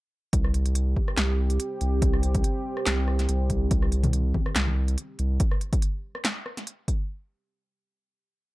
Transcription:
0.33 sub bass C2, analog synth pad C4 G4, kick, closed hi-hat
0.44 cross-stick
0.54 closed hi-hat
0.66 closed hi-hat
0.75 closed hi-hat
0.96 kick
1.08 cross-stick
1.17 sub bass C2, snare, clap, closed hi-hat
1.50 closed hi-hat
1.60 closed hi-hat
1.81 sub bass C2, closed hi-hat
2.02 kick, closed hi-hat
2.13 cross-stick
2.23 closed hi-hat
2.35 kick, closed hi-hat
2.44 closed hi-hat
2.77 cross-stick
2.86 sub bass C2, snare, clap, closed hi-hat
3.08 cross-stick
3.19 snare, closed hi-hat
3.29 sub bass C2, closed hi-hat
3.50 kick, closed hi-hat
3.71 sub bass C2, kick, closed hi-hat
3.82 cross-stick
3.92 closed hi-hat
4.03 closed hi-hat, high conga, low conga
4.13 closed hi-hat
4.34 kick, high conga
4.46 cross-stick
4.56 sub bass C2, snare, clap, closed hi-hat
4.67 high conga
4.88 closed hi-hat
4.98 closed hi-hat
5.19 sub bass C2, closed hi-hat
5.40 kick, closed hi-hat
5.51 cross-stick
5.61 closed hi-hat
5.73 kick, closed hi-hat
5.82 closed hi-hat
6.15 cross-stick
6.25 snare, clap, closed hi-hat
6.46 cross-stick
6.57 snare, closed hi-hat
6.67 closed hi-hat
6.88 kick, closed hi-hat

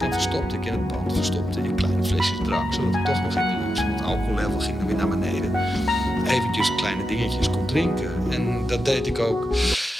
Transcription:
Already playing: upright bass E2
0.00 steel pan B3 E4 G#4 G#5, high conga
0.10 upright bass F#2, steel pan F#5
0.20 steel pan B3 C#4 F#4
0.31 steel pan B3 C#4 F#4
0.42 upright bass F#2
0.52 steel pan B3 C#4 F#4
0.72 upright bass C#2, steel pan B3 C#4 F#4, high conga, low conga
0.94 upright bass F#2
1.05 steel pan A#3 C#4 F#4, low conga
1.15 upright bass F#2, steel pan A#3 C#4 D#4, high conga
1.48 high conga
1.56 steel pan A#3 C#4 F#4, low conga
1.67 steel pan A#3 C#4 F#4, high conga
1.78 upright bass F#2
1.88 steel pan A#3 C#4 F#4
1.97 steel pan A#3 C#4 F#4
2.10 upright bass F#2
2.18 steel pan A#3 C#4 F#4 B5
2.39 upright bass C#2, steel pan A#3 C#4 F#4, high conga, low conga
2.52 steel pan A#5
2.72 steel pan A#3 C#4 F#4, low conga
2.81 upright bass F#2, steel pan A#3 C#4 F#4, high conga
2.94 steel pan G#5
3.05 steel pan F#5
3.15 high conga
3.23 steel pan A#3 C#4 F#4, low conga
3.35 steel pan A#3 C#4 F#4 F#5, high conga
3.45 upright bass C#2
3.55 steel pan G#3 C#4 E4
3.65 steel pan G#3 C#4 E4
3.77 upright bass C#2, steel pan G#5
3.85 steel pan G#3 C#4 E4
4.07 upright bass G#1, steel pan G#3 C#4 E4 F#5, high conga, low conga
4.38 steel pan G#3 C#4 E4, low conga
4.48 upright bass C#2, steel pan G#3 C#4 F#4
4.82 high conga
4.89 steel pan G#3 C#4 E4, low conga
5.01 steel pan G#3 C#4 E4, high conga
5.11 upright bass F#2
5.21 steel pan A#3 C#4 F#4
5.31 steel pan A#3 C#4 F#4
5.43 upright bass F#2
5.52 steel pan A#3 C#4 F#4 F#5
5.72 upright bass C#2, steel pan A#3 C#4 F#4, high conga, low conga
5.88 steel pan A#5
6.05 steel pan A#3 C#4 F#4, low conga
6.15 upright bass F#2, steel pan A#3 C#4 F#4, high conga
6.29 steel pan A#5
6.49 high conga
6.57 steel pan A#3 C#4 F#4 B5, low conga
6.69 steel pan A#3 C#4 F#4
6.79 upright bass B1
6.90 steel pan B3 D#4 F#4
6.98 steel pan B3 D#4 F#4
7.11 upright bass B1
7.20 steel pan B3 D#4 F#4
7.41 upright bass F#2, steel pan B3 D#4 F#4, high conga, low conga
7.74 steel pan B3 D#4 G#4, low conga
7.83 upright bass B1, steel pan B3 D#4 F#4, high conga
8.16 high conga
8.25 steel pan B3 D#4 F#4, low conga
8.36 steel pan B3 D#4 F#4, high conga
8.46 upright bass B1, steel pan F#4
8.57 steel pan B3 C#4 F#4
8.66 steel pan B3 C#4 F#4
8.79 upright bass B2
8.87 steel pan B3 C#4 F#4 G#4
9.08 upright bass B2, steel pan B3 C#4 F#4, low conga
9.19 steel pan B3 C#4 F#4
9.31 steel pan F#4
9.50 upright bass B1, steel pan B3 C#4 F#4 G#4
9.63 high conga
9.71 steel pan B3

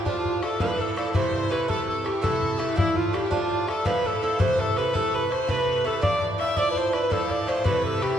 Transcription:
0.05 bouzouki A2 F3 D4, fiddle F4, alto saxophone F4, bodhran
0.25 bodhran
0.42 bouzouki F3 D4 E4, fiddle A4, alto saxophone A4, bodhran
0.59 bouzouki A2 F3 D4 E4, fiddle B4, alto saxophone B4, bodhran
0.78 fiddle A4, alto saxophone A4, bodhran
0.96 bouzouki A2 F3 D4 E4, alto saxophone A4, bodhran
1.13 bouzouki C3 E3 A3 E4, fiddle C5, alto saxophone C5, bodhran
1.49 bouzouki C3 E3 A3 E4, fiddle B4, alto saxophone B4, bodhran
1.68 bouzouki C3 E3 A3 E4, fiddle A4, alto saxophone A4, bodhran
1.88 alto saxophone A4, fiddle A4, bodhran
2.04 bouzouki E3 A3 E4, alto saxophone G4, fiddle G4, bodhran
2.21 bouzouki C3 E3 A3 E4, alto saxophone A4, fiddle A4, bodhran
2.43 bodhran
2.58 bouzouki C3 E3 A3 E4, alto saxophone E4, bodhran
2.76 bouzouki A2 F3 D4 E4, alto saxophone E4, fiddle E4, bodhran
2.96 alto saxophone F4, fiddle F4
3.11 bouzouki A2 F3 D4 E4, fiddle G4 A4, alto saxophone G4, bodhran
3.27 fiddle E4
3.31 bouzouki A2 F3 D4, fiddle F4, alto saxophone F4, bodhran
3.51 bodhran
3.67 bouzouki F3 D4 E4, alto saxophone A4, fiddle A4, bodhran
3.85 bouzouki A2 F3 D4 E4, fiddle B4, alto saxophone B4, bodhran
4.05 fiddle A4, alto saxophone A4, bodhran
4.21 bouzouki A2 F3 D4 E4, alto saxophone A4
4.39 bouzouki C3 E3 A3 E4, alto saxophone C5, fiddle C5, bodhran
4.59 fiddle A4, alto saxophone A4
4.76 bouzouki C3 E3 A3 E4, fiddle B4, alto saxophone B4, bodhran
4.93 bouzouki C3 E3 A3 E4, fiddle A4, alto saxophone A4, bodhran
5.14 fiddle B4, alto saxophone B4, bodhran
5.31 bouzouki E3 A3 E4, fiddle C5, alto saxophone C5, bodhran
5.48 bouzouki C3 E3 A3 E4, alto saxophone B4, fiddle B4, bodhran
5.68 bodhran
5.84 bouzouki C3 E3 A3 E4, fiddle A4, alto saxophone A4, bodhran
6.01 bouzouki A2 F3 D4 E4, alto saxophone D5, fiddle D5, bodhran
6.38 bouzouki A2 F3 D4 E4, fiddle E5, alto saxophone E5, bodhran
6.56 bouzouki A2 F3 D4 E4, alto saxophone D5, fiddle D5, bodhran
6.71 alto saxophone B4
6.76 alto saxophone C5, fiddle C5, bodhran
6.92 bouzouki F3 D4 E4, alto saxophone B4, fiddle B4, bodhran
7.10 bouzouki A2 F3 D4 E4, fiddle A4, alto saxophone A4, bodhran
7.31 alto saxophone D5, bodhran
7.47 bouzouki A2 F3 D4 E4, alto saxophone C5, fiddle C5, bodhran
7.64 bouzouki C3 E3 A3 E4, alto saxophone B4, fiddle B4, bodhran
7.85 alto saxophone A4
8.01 bouzouki C3 E3 A3 E4, fiddle G4, alto saxophone G4, bodhran

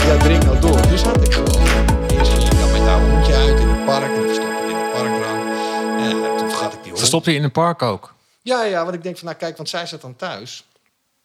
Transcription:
Already playing: 808-style bass D2, supersaw synth D4 A4 C#5 E5 F#5, soft synth lead D5, digital synth lead F#5
0.00 felt piano A3 C#4 D4 F#4 C#5
0.21 808-style bass D2, supersaw synth D4 A4 C#5 E5 F#5, soft synth lead D5, digital synth lead F#5, closed hi-hat, high woodblock
0.41 felt piano A3 C#4 D4 F#4 C#5, kick, closed hi-hat
0.61 felt piano A3 C#4 E4 G#4 C#5, closed hi-hat
0.68 closed hi-hat
0.73 closed hi-hat
0.78 closed hi-hat
0.84 808-style bass A1, supersaw synth A3 E4 B4 C#5 A5, soft synth lead D5, digital synth lead A5, kick, closed hi-hat
1.03 felt piano A3 C#4 E4 G#4 C#5, soft synth lead B4, closed hi-hat
1.15 kick
1.26 closed hi-hat
1.35 felt piano A3 C#4 E4 G#4 C#5
1.46 soft synth lead B4, kick, closed hi-hat
1.50 closed hi-hat
1.54 808-style bass A1, supersaw synth A3 E4 B4 C#5 G#5, digital synth lead G#5, closed hi-hat
1.66 felt piano A3 C#4 E4 G#4 C#5, clap, closed hi-hat
1.88 felt piano A3 C#4 E4 G#4 E5, soft synth lead B4, kick, closed hi-hat, high woodblock
2.09 kick, closed hi-hat
2.19 felt piano A3 C#4 E4 G#4 C#5, high woodblock
2.31 closed hi-hat
2.36 closed hi-hat
2.41 closed hi-hat
2.46 felt piano A3 C#4, closed hi-hat
2.51 808-style bass A1, supersaw synth A3 E4 B4 C#5 G#5, felt piano E4 A4 C#5, soft synth lead A4, digital synth lead G#5, kick, crash

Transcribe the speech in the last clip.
Ja, drink nou door. Dus had ik gewoon. Eerst ging ik dan met haar hondje uit in het park. En dan verstopte ik in het park drank. En ja, toen vergat ik die hond. Verstopte je in het park ook? Ja, ja, want ik denk van, nou kijk, want zij zat dan thuis.